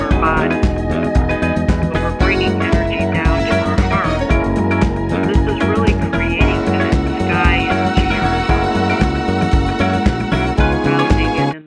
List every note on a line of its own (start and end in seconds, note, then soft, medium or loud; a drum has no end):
0.00 0.11 B3 medium
0.00 0.13 C#4 medium
0.00 0.14 E4 medium
0.00 closed hi-hat soft
0.10 0.20 E1 loud
0.10 0.17 F#3 medium
0.10 2.17 B3 medium
0.10 0.29 D#4 medium
0.10 2.18 D#4 medium
0.10 2.18 F#4 medium
0.10 0.24 G#4 medium
0.10 0.23 B4 loud
0.10 2.19 D#5 medium
0.10 2.19 G#5 medium
0.10 kick loud
0.10 closed hi-hat medium
0.16 2.20 G#3 medium
0.24 0.38 E1 medium
0.24 muted clean electric guitar stroke soft
0.24 closed hi-hat soft
0.24 muted conga soft
0.37 0.54 E2 medium
0.37 muted clean electric guitar stroke soft
0.37 closed hi-hat medium
0.37 high conga medium
0.51 0.61 D#4 medium
0.51 0.62 G#4 medium
0.51 0.62 B4 medium
0.51 closed hi-hat soft
0.62 0.91 E1 medium
0.62 muted clean electric guitar stroke soft
0.62 kick loud
0.62 snare medium
0.62 clap medium
0.62 high conga medium
0.76 muted clean electric guitar stroke soft
0.76 closed hi-hat soft
0.76 muted conga soft
0.90 1.07 E2 loud
0.90 closed hi-hat medium
1.03 muted clean electric guitar stroke soft
1.03 closed hi-hat medium
1.03 high conga soft
1.03 low conga medium
1.15 1.33 E1 loud
1.15 muted clean electric guitar stroke soft
1.15 kick loud
1.15 closed hi-hat medium
1.29 1.41 D#4 soft
1.29 1.41 G#4 soft
1.29 1.42 B4 medium
1.29 closed hi-hat soft
1.29 muted conga soft
1.42 1.51 E2 loud
1.42 1.60 D#4 medium
1.42 1.56 G#4 medium
1.42 1.55 B4 medium
1.42 closed hi-hat medium
1.42 high conga medium
1.56 1.64 E2 medium
1.56 muted clean electric guitar stroke medium
1.56 closed hi-hat medium
1.56 high conga medium
1.68 1.85 E2 medium
1.68 1.94 B4 medium
1.68 muted clean electric guitar stroke soft
1.68 kick loud
1.68 snare loud
1.68 clap medium
1.68 muted conga soft
1.82 muted clean electric guitar stroke soft
1.82 closed hi-hat soft
1.82 muted conga soft
1.82 high conga medium
1.82 low conga medium
1.94 2.11 E1 medium
1.94 2.12 D#4 medium
1.94 2.09 G#4 loud
1.94 2.08 B4 loud
1.94 2.20 G#5 medium
1.94 snare soft
1.94 open hi-hat medium
1.94 low conga medium
2.09 muted clean electric guitar stroke medium
2.09 closed hi-hat soft
2.20 2.30 F#1 loud
2.20 4.26 G#3 medium
2.20 4.27 A#3 medium
2.20 2.39 C#4 loud
2.20 4.27 C#4 medium
2.20 2.35 E4 medium
2.20 4.27 E4 medium
2.20 2.42 F#4 loud
2.20 6.36 A#4 medium
2.20 2.33 A#4 medium
2.20 2.42 F#5 loud
2.20 4.29 F#5 medium
2.20 kick loud
2.20 closed hi-hat medium
2.20 muted conga soft
2.35 2.43 F#1 medium
2.35 muted clean electric guitar stroke soft
2.35 closed hi-hat soft
2.46 2.64 F#2 loud
2.46 muted clean electric guitar stroke soft
2.46 closed hi-hat medium
2.46 high conga loud
2.60 2.71 C#4 medium
2.60 2.72 E4 medium
2.60 2.97 E4 medium
2.60 2.73 C#5 medium
2.60 2.97 E5 medium
2.60 closed hi-hat soft
2.72 2.90 F#1 loud
2.72 kick loud
2.72 snare medium
2.72 clap medium
2.72 high conga medium
2.85 muted clean electric guitar stroke soft
2.85 closed hi-hat soft
2.99 3.16 F#2 loud
2.99 closed hi-hat medium
3.12 muted clean electric guitar stroke soft
3.12 closed hi-hat medium
3.12 high conga medium
3.12 low conga medium
3.25 3.43 F#1 loud
3.25 3.75 E4 loud
3.25 3.75 E5 loud
3.25 kick loud
3.25 closed hi-hat medium
3.25 muted conga soft
3.38 muted clean electric guitar stroke soft
3.38 closed hi-hat soft
3.38 muted conga soft
3.51 3.61 F#2 loud
3.51 3.69 C#4 medium
3.51 3.65 E4 medium
3.51 3.64 A#4 medium
3.51 closed hi-hat medium
3.51 high conga medium
3.65 3.74 F#2 medium
3.65 muted clean electric guitar stroke soft
3.65 closed hi-hat medium
3.65 high conga medium
3.77 3.95 F#2 loud
3.77 3.89 F#4 medium
3.77 3.89 F#5 medium
3.77 muted clean electric guitar stroke soft
3.77 kick loud
3.77 snare loud
3.77 clap loud
3.77 muted conga soft
3.91 4.01 C#4 medium
3.91 4.02 E4 medium
3.91 4.04 A#4 medium
3.91 4.02 E5 medium
3.91 closed hi-hat soft
3.91 muted conga soft
3.91 high conga medium
3.91 low conga medium
4.02 4.22 E1 medium
4.02 4.17 C#4 medium
4.02 4.16 D#4 medium
4.02 4.17 E4 medium
4.02 4.17 C#5 medium
4.02 4.15 D#5 loud
4.02 open hi-hat medium
4.02 low conga medium
4.17 4.29 C#4 medium
4.17 4.29 C#5 medium
4.17 muted clean electric guitar stroke medium
4.17 closed hi-hat soft
4.29 4.40 F#1 loud
4.29 6.35 G#3 medium
4.29 6.36 A#3 medium
4.29 4.48 C#4 medium
4.29 6.36 C#4 medium
4.29 4.43 E4 medium
4.29 6.37 E4 medium
4.29 4.42 A#4 loud
4.29 6.37 G#5 medium
4.29 kick medium
4.29 closed hi-hat medium
4.29 muted conga soft
4.43 4.53 F#1 loud
4.43 muted clean electric guitar stroke soft
4.43 closed hi-hat soft
4.56 4.85 F#2 loud
4.56 muted clean electric guitar stroke soft
4.56 closed hi-hat medium
4.56 high conga loud
4.71 4.82 C#4 medium
4.71 4.83 E4 medium
4.71 4.83 A#4 medium
4.71 closed hi-hat soft
4.82 5.12 F#1 medium
4.82 kick loud
4.82 snare medium
4.82 clap medium
4.82 muted conga soft
4.82 high conga medium
4.96 muted clean electric guitar stroke soft
4.96 closed hi-hat soft
4.96 muted conga soft
5.09 5.27 F#2 loud
5.09 closed hi-hat medium
5.23 muted clean electric guitar stroke medium
5.23 closed hi-hat soft
5.23 high conga medium
5.23 low conga medium
5.34 5.52 F#1 loud
5.34 kick loud
5.34 closed hi-hat medium
5.49 muted clean electric guitar stroke soft
5.49 closed hi-hat medium
5.49 muted conga soft
5.60 5.72 F#2 loud
5.60 5.79 C#4 medium
5.60 5.75 E4 loud
5.60 5.74 A#4 loud
5.60 closed hi-hat medium
5.60 high conga medium
5.75 5.84 F#2 loud
5.75 muted clean electric guitar stroke medium
5.75 closed hi-hat medium
5.75 high conga medium
5.87 6.05 F#2 loud
5.87 muted clean electric guitar stroke soft
5.87 kick loud
5.87 snare loud
5.87 clap medium
6.01 muted clean electric guitar stroke soft
6.01 closed hi-hat soft
6.01 muted conga soft
6.01 high conga medium
6.01 low conga medium
6.13 6.32 E1 medium
6.13 6.31 C#4 medium
6.13 6.28 E4 loud
6.13 6.27 A#4 loud
6.13 open hi-hat medium
6.13 low conga medium
6.28 muted clean electric guitar stroke medium
6.28 closed hi-hat soft
6.39 6.58 F#1 loud
6.39 8.45 G#3 medium
6.39 8.45 A#3 medium
6.39 6.58 C#4 medium
6.39 8.46 C#4 medium
6.39 6.48 D#4 medium
6.39 6.54 E4 medium
6.39 10.54 F#4 medium
6.39 10.55 A#4 medium
6.39 6.53 A#4 medium
6.39 10.54 F#5 loud
6.39 10.55 F#5 medium
6.39 10.55 E6 medium
6.39 kick loud
6.39 crash medium
6.39 muted conga soft
6.48 8.49 E4 medium
6.54 muted clean electric guitar stroke soft
6.54 closed hi-hat soft
6.66 6.84 F#2 loud
6.66 muted clean electric guitar stroke soft
6.66 closed hi-hat medium
6.66 high conga loud
6.80 6.91 C#4 medium
6.80 6.92 E4 medium
6.80 6.93 C#5 medium
6.80 closed hi-hat soft
6.92 7.10 C#2 loud
6.92 kick loud
6.92 snare medium
6.92 clap medium
6.92 high conga medium
7.07 muted clean electric guitar stroke medium
7.07 closed hi-hat soft
7.20 7.36 F#2 loud
7.20 closed hi-hat medium
7.32 muted clean electric guitar stroke soft
7.32 closed hi-hat soft
7.32 low conga medium
7.44 7.62 F#1 loud
7.44 kick loud
7.44 closed hi-hat medium
7.58 muted clean electric guitar stroke soft
7.58 closed hi-hat soft
7.58 muted conga soft
7.70 7.88 F#2 loud
7.70 7.88 C#4 medium
7.70 7.84 E4 medium
7.70 7.84 A#4 medium
7.70 closed hi-hat medium
7.70 high conga medium
7.85 muted clean electric guitar stroke soft
7.85 closed hi-hat medium
7.85 high conga medium
7.96 8.14 F#1 medium
7.96 muted clean electric guitar stroke soft
7.96 kick loud
7.96 snare loud
7.96 clap medium
7.96 muted conga soft
8.10 8.22 C#4 medium
8.10 8.23 E4 medium
8.10 8.25 A#4 medium
8.10 closed hi-hat soft
8.10 high conga medium
8.22 8.40 E1 loud
8.22 8.37 C#4 medium
8.22 8.37 E4 medium
8.22 8.37 C#5 medium
8.22 open hi-hat medium
8.22 low conga medium
8.37 muted clean electric guitar stroke soft
8.37 closed hi-hat soft
8.49 8.66 F#1 loud
8.49 10.54 G#3 medium
8.49 8.56 A3 medium
8.49 8.67 C#4 medium
8.49 10.55 C#4 medium
8.49 8.64 E4 loud
8.49 10.56 E4 medium
8.49 8.63 A#4 medium
8.49 kick loud
8.49 closed hi-hat medium
8.49 muted conga soft
8.56 10.58 A#3 medium
8.64 muted clean electric guitar stroke medium
8.64 closed hi-hat medium
8.75 8.92 F#2 loud
8.75 muted clean electric guitar stroke soft
8.75 closed hi-hat medium
8.75 high conga medium
8.90 9.01 C#4 medium
8.90 9.01 E4 medium
8.90 9.02 A#4 medium
8.90 closed hi-hat soft
9.00 9.19 C#2 medium
9.00 kick loud
9.00 snare medium
9.00 clap medium
9.00 muted conga soft
9.00 high conga medium
9.15 muted clean electric guitar stroke soft
9.15 closed hi-hat soft
9.28 9.45 F#2 loud
9.28 closed hi-hat medium
9.41 muted clean electric guitar stroke soft
9.41 closed hi-hat medium
9.41 low conga medium
9.51 9.70 F#1 loud
9.51 kick loud
9.51 closed hi-hat medium
9.51 muted conga soft
9.66 muted clean electric guitar stroke soft
9.66 closed hi-hat soft
9.66 muted conga soft
9.79 9.97 F#2 loud
9.79 9.98 C#4 medium
9.79 9.95 E4 loud
9.79 9.94 A#4 loud
9.79 closed hi-hat medium
9.79 high conga medium
9.93 muted clean electric guitar stroke soft
9.93 closed hi-hat medium
9.93 high conga medium
10.06 10.23 A#1 medium
10.06 muted clean electric guitar stroke soft
10.06 kick loud
10.06 snare loud
10.06 clap medium
10.20 muted clean electric guitar stroke medium
10.20 closed hi-hat soft
10.20 muted conga soft
10.20 high conga medium
10.32 10.50 B1 loud
10.32 10.50 C#4 loud
10.32 10.47 E4 loud
10.32 10.45 A#4 loud
10.32 snare soft
10.32 open hi-hat medium
10.32 low conga medium
10.46 muted clean electric guitar stroke soft
10.46 closed hi-hat soft
10.58 10.76 C#2 loud
10.58 11.54 G#3 medium
10.58 11.54 B3 medium
10.58 10.76 C#4 medium
10.58 11.54 D#4 medium
10.58 10.73 F4 medium
10.58 11.54 F4 medium
10.58 11.54 G#4 medium
10.58 11.54 B4 medium
10.58 10.72 B4 loud
10.58 11.54 F5 medium
10.58 11.54 G#5 loud
10.58 11.54 C#6 medium
10.58 kick loud
10.58 closed hi-hat medium
10.58 muted conga soft
10.72 muted clean electric guitar stroke medium
10.72 closed hi-hat soft
10.84 11.02 C#3 loud
10.84 muted clean electric guitar stroke soft
10.84 closed hi-hat medium
10.84 high conga medium
10.99 11.09 C#4 medium
10.99 11.10 F4 medium
10.99 11.11 C#5 medium
10.99 closed hi-hat medium
11.10 11.27 G#1 medium
11.10 kick loud
11.10 snare loud
11.10 clap medium
11.10 muted conga soft
11.10 high conga medium
11.24 muted clean electric guitar stroke medium
11.24 closed hi-hat soft
11.24 muted conga soft
11.37 11.54 C#3 medium
11.37 closed hi-hat medium